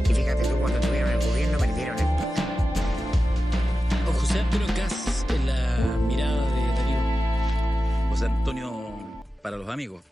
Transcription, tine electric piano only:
X:1
M:4/4
L:1/16
Q:"Swing 16ths" 1/4=78
K:Aphr
V:1 name="Tine electric piano"
z2 [F,D]8- [F,D] [Dd]4- [Dd]- | [Dd]2 z12 [A,CEc]2- | [A,CEc]16 |]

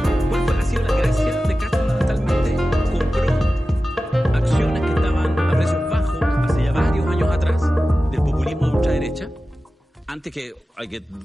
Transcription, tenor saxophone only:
X:1
M:4/4
L:1/16
Q:"Swing 16ths" 1/4=107
K:Fdor
V:1 name="Tenor saxophone"
z2 F z3 C E E3 z C3 z | C z F E z2 C E z4 z C z C | z2 F z3 D E E3 z D3 z | D z F E z2 D E z4 z D C2 |
z16 |]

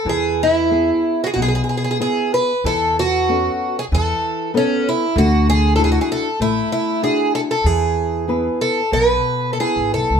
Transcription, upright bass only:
X:1
M:4/4
L:1/16
Q:1/4=94
K:E
V:1 name="Upright bass" clef=bass
E,,8 B,,,2 z6 | E,,8 E,,2 z6 | =D,,8 A,,,2 z6 | E,,8 B,,,2 z3 G,,, B,,, C,, |]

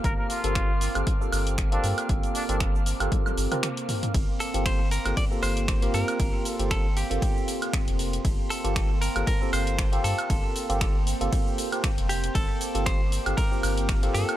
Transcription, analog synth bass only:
X:1
M:4/4
L:1/16
Q:"Swing 16ths" 1/4=117
K:Gm
V:1 name="Analog synth bass" clef=bass
G,,, z2 G,,,3 z G,,, z2 G,,,3 z G,, z | G,,, z2 G,,,3 z G,,, z2 G,,, z4 z | G,,, z2 G,,,3 z G,,, z2 G,,,3 z G,, z | G,,, z2 G,,,3 z G,,, z4 z F,,,2 z |
G,,, z2 G,,,3 z G,,, z2 G,,,3 z G,, z | G,,, z2 G,,,3 z G,,, z4 z F,,,2 z | G,,, z2 G,,,3 z G,,, z2 G,,,3 z G,, z |]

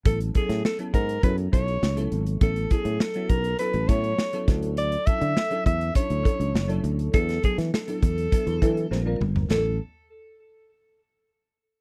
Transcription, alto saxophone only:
X:1
M:4/4
L:1/8
Q:1/4=102
K:A
V:1 name="Alto saxophone"
A G A _B =B c2 z | A G A _B =B c2 z | d e2 e c3 z | A G A4- A z |
A z6 z |]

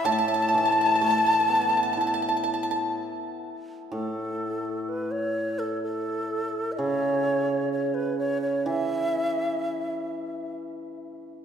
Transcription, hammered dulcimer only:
X:1
M:4/4
L:1/8
Q:1/4=63
K:none
V:1 name="Hammered dulcimer" clef=bass
A,, E, A, B, E4 | A,,6 ^C,2- | ^C,2 E,6 |]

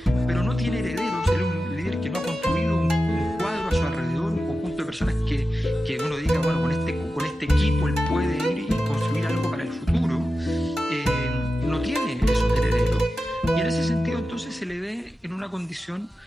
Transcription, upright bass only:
X:1
M:4/4
L:1/8
Q:1/4=99
K:Am
V:1 name="Upright bass" clef=bass
B,,,4 ^F,,4 | E,,4 E,,4 | A,,,4 E,,4 | D,,4 A,,,4 |
E,,4 B,,,4 | A,,,4 E,,4 |]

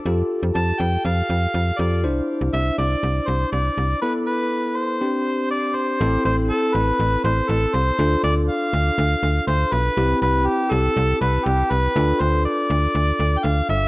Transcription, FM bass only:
X:1
M:4/4
L:1/16
Q:1/4=121
K:Am
V:1 name="FM bass" clef=bass
F,,2 z F,, F,,2 F,,2 F,,2 F,,2 F,,2 F,,2 | C,,2 z C,, C,,2 C,,2 C,,2 C,,2 C,,2 C,,2 | z16 | A,,,2 A,,,3 z A,,,2 A,,,2 A,,,2 A,,,2 C,,2 |
D,,2 D,,3 z D,,2 D,,2 D,,2 D,,2 B,,,2 | C,,2 C,,3 z C,,2 C,,2 C,,2 C,,2 C,,2 | D,,2 D,,3 z D,,2 D,,2 D,,2 D,,2 G,,,2 |]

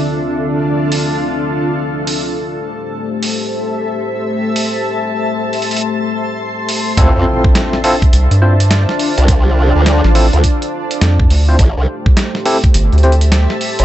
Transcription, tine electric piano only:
X:1
M:4/4
L:1/16
Q:"Swing 16ths" 1/4=104
K:Dm
V:1 name="Tine electric piano"
z16 | z16 | z16 | [CEFA]6 [CEFA] z3 [CEFc] z4 z |
z6 [CEFA] z8 [CEFc] | z6 [CEGA] z3 [CEGc] z4 z |]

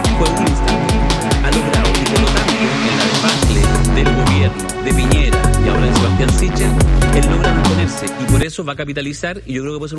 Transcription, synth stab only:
X:1
M:4/4
L:1/8
Q:"Swing 16ths" 1/4=142
K:F#phr
V:1 name="Synth stab"
z8 | z8 | z [Fcf] z [Fcf] z4 | z [Fcf] z6 |
z [Fcf] z [Fcf] z4 |]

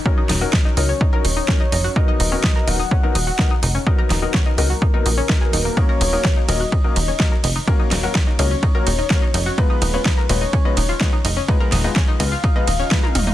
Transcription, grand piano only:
X:1
M:4/4
L:1/16
Q:1/4=126
K:Cblyd
V:1 name="Grand piano"
[G,DEB]3 [G,DEB]3 [G,DEB] z2 [G,DEB] z2 [G,DEB] z3 | [^F,=B,^D^A]3 [F,B,DA]3 [F,B,DA] z2 [F,B,DA] z2 [F,B,DA] z3 | [^F,=B,^D^A]3 [F,B,DA]3 [F,B,DA] z2 [F,B,DA] z2 [F,B,DA]4 | [G,B,DB]3 [G,B,DB]3 [G,B,DB] z2 [G,B,DB] z2 [G,B,DB] z3 |
[G,B,DB]3 [G,B,DB]3 [G,B,DB] z2 [G,B,DB] z2 [G,B,DB] z3 | [A,CFc]3 [A,CFc]3 [A,CFc] z2 [A,CFc] z2 [A,CFc] z3 | [A,CFc]3 [A,CFc]3 [A,CFc] z2 [A,CFc] z2 [A,CFc] z3 |]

